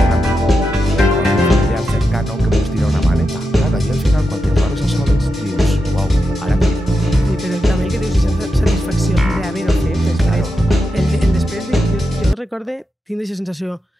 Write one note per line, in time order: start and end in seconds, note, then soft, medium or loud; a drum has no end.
0.00 0.17 E1 loud
0.00 0.95 D3 medium
0.00 0.18 G3 medium
0.00 0.78 G3 medium
0.00 1.99 G3 medium
0.00 0.78 B3 medium
0.00 0.11 D4 medium
0.00 0.78 D4 medium
0.00 0.10 E4 medium
0.00 0.79 E4 medium
0.00 0.98 E4 medium
0.00 0.10 B4 medium
0.00 0.79 B4 medium
0.00 0.71 G5 loud
0.11 muted clean electric guitar stroke medium
0.11 closed hi-hat medium
0.23 0.52 E1 medium
0.23 0.36 G3 medium
0.23 0.31 B3 medium
0.23 0.36 D4 medium
0.23 0.31 E4 medium
0.23 0.36 E4 medium
0.23 0.31 G4 medium
0.23 0.31 B4 medium
0.23 0.36 B4 medium
0.23 closed hi-hat medium
0.37 0.48 G3 medium
0.37 0.48 D4 medium
0.37 0.48 E4 medium
0.37 0.48 B4 medium
0.37 closed hi-hat soft
0.49 muted clean electric guitar stroke medium
0.49 kick loud
0.49 snare loud
0.61 0.69 B3 medium
0.61 0.69 E4 medium
0.61 0.69 G4 medium
0.61 0.69 B4 medium
0.61 muted clean electric guitar stroke soft
0.61 closed hi-hat soft
0.73 0.93 G1 loud
0.73 0.86 G3 medium
0.73 0.86 D4 medium
0.73 0.86 E4 medium
0.73 0.85 B4 medium
0.73 open hi-hat medium
0.86 0.99 G3 medium
0.86 0.99 D4 medium
0.86 0.99 E4 medium
0.86 0.98 B4 medium
0.86 snare soft
0.86 closed hi-hat medium
0.98 1.09 G2 loud
0.98 2.00 C3 medium
0.98 1.19 G3 loud
0.98 1.07 C4 loud
0.98 1.19 C4 medium
0.98 1.20 D4 medium
0.98 1.07 F4 medium
0.98 1.20 F4 medium
0.98 2.00 F4 medium
0.98 1.07 G4 loud
0.98 1.07 C5 loud
0.98 1.20 C5 loud
0.98 muted clean electric guitar stroke soft
0.98 kick loud
0.98 closed hi-hat medium
1.11 1.23 C4 medium
1.11 1.24 F4 medium
1.11 1.24 G4 medium
1.11 1.24 C5 medium
1.11 closed hi-hat soft
1.24 1.34 G2 loud
1.24 1.86 G3 medium
1.24 1.40 C4 medium
1.24 1.86 C4 medium
1.24 1.86 D4 medium
1.24 1.37 F4 medium
1.24 1.86 F4 medium
1.24 1.37 G4 loud
1.24 1.36 C5 medium
1.24 1.86 C5 medium
1.24 closed hi-hat medium
1.37 1.47 F2 medium
1.37 1.73 C4 loud
1.37 1.74 F4 loud
1.37 1.73 G4 loud
1.37 1.73 C5 loud
1.37 muted clean electric guitar stroke soft
1.37 closed hi-hat soft
1.50 1.60 G2 loud
1.50 1.66 C4 medium
1.50 1.63 F4 medium
1.50 1.62 G4 loud
1.50 1.62 C5 medium
1.50 kick loud
1.50 snare loud
1.62 1.73 C2 medium
1.62 muted clean electric guitar stroke soft
1.62 closed hi-hat soft
1.75 muted clean electric guitar stroke soft
1.75 open hi-hat medium
1.88 1.98 G1 loud
1.88 2.01 C4 medium
1.88 2.01 F4 medium
1.88 2.01 G4 medium
1.88 2.00 C5 medium
1.88 closed hi-hat medium
2.01 2.21 A1 medium
2.01 4.03 C3 medium
2.01 4.04 A3 medium
2.01 4.03 G4 medium
2.01 kick loud
2.01 closed hi-hat medium
2.14 closed hi-hat soft
2.26 closed hi-hat medium
2.39 2.49 A1 medium
2.39 kick medium
2.39 closed hi-hat soft
2.52 kick loud
2.52 snare loud
2.65 closed hi-hat soft
2.76 2.97 D2 medium
2.76 open hi-hat medium
2.89 snare soft
2.89 closed hi-hat soft
3.02 3.22 E2 medium
3.02 kick loud
3.02 closed hi-hat medium
3.16 closed hi-hat soft
3.28 closed hi-hat medium
3.41 closed hi-hat soft
3.54 3.74 A1 medium
3.54 kick loud
3.54 snare loud
3.66 closed hi-hat soft
3.80 3.99 F1 medium
3.80 closed hi-hat medium
3.93 closed hi-hat soft
4.04 4.25 G1 medium
4.04 6.07 E3 medium
4.04 10.15 D4 medium
4.04 6.07 A#4 medium
4.04 kick loud
4.04 closed hi-hat medium
4.18 closed hi-hat soft
4.30 closed hi-hat medium
4.44 4.53 G1 medium
4.44 kick medium
4.44 closed hi-hat soft
4.56 kick loud
4.56 snare loud
4.70 closed hi-hat soft
4.81 5.02 A#1 medium
4.81 open hi-hat medium
4.94 closed hi-hat soft
5.06 5.27 C2 medium
5.06 kick loud
5.06 closed hi-hat medium
5.20 closed hi-hat soft
5.34 closed hi-hat medium
5.46 closed hi-hat soft
5.59 5.78 G1 medium
5.59 kick loud
5.59 snare loud
5.71 closed hi-hat soft
5.85 6.04 G1 medium
5.85 closed hi-hat medium
5.98 closed hi-hat medium
6.10 6.29 F1 medium
6.10 8.13 F3 medium
6.10 8.13 A4 medium
6.10 kick loud
6.10 closed hi-hat medium
6.22 closed hi-hat soft
6.35 closed hi-hat medium
6.48 6.58 F1 medium
6.48 kick medium
6.48 closed hi-hat soft
6.61 kick loud
6.61 snare loud
6.75 closed hi-hat soft
6.86 7.07 A1 loud
6.86 open hi-hat medium
7.00 snare soft
7.00 closed hi-hat soft
7.12 7.32 C2 medium
7.12 kick loud
7.12 closed hi-hat medium
7.25 closed hi-hat soft
7.39 closed hi-hat medium
7.51 closed hi-hat soft
7.64 7.83 F1 medium
7.64 kick loud
7.64 snare loud
7.76 closed hi-hat soft
7.90 8.15 F1 medium
7.90 closed hi-hat medium
8.03 closed hi-hat medium
8.15 8.34 E1 loud
8.15 10.18 E3 medium
8.15 10.18 G4 medium
8.15 kick loud
8.15 closed hi-hat medium
8.28 closed hi-hat soft
8.40 closed hi-hat medium
8.53 8.63 E1 medium
8.53 kick medium
8.53 closed hi-hat soft
8.66 kick medium
8.66 snare loud
8.80 closed hi-hat soft
8.91 9.17 A1 medium
8.91 closed hi-hat medium
9.04 closed hi-hat soft
9.17 9.37 B1 medium
9.17 kick loud
9.17 closed hi-hat medium
9.30 closed hi-hat soft
9.43 closed hi-hat medium
9.55 closed hi-hat soft
9.68 kick loud
9.68 snare medium
9.80 9.91 E1 medium
9.80 closed hi-hat soft
9.94 10.14 E2 medium
9.94 open hi-hat medium
10.06 closed hi-hat medium
10.19 10.39 A1 loud
10.19 12.23 G3 medium
10.19 12.23 C4 medium
10.19 12.23 A4 medium
10.19 kick loud
10.19 closed hi-hat medium
10.32 closed hi-hat soft
10.44 closed hi-hat medium
10.58 10.68 A1 medium
10.58 kick medium
10.58 closed hi-hat soft
10.71 kick loud
10.71 snare loud
10.84 closed hi-hat soft
10.96 11.16 D2 medium
10.96 open hi-hat medium
11.09 closed hi-hat medium
11.21 11.42 E2 medium
11.21 kick loud
11.21 closed hi-hat medium
11.34 closed hi-hat soft
11.47 closed hi-hat medium
11.60 closed hi-hat soft
11.73 11.93 A1 medium
11.73 kick loud
11.73 snare loud
11.85 closed hi-hat soft
11.99 12.18 F1 medium
11.99 closed hi-hat medium
12.11 closed hi-hat soft
12.24 12.33 G1 medium
12.24 12.33 E3 medium
12.24 12.33 D4 medium
12.24 12.33 A#4 medium
12.24 kick loud
12.24 closed hi-hat medium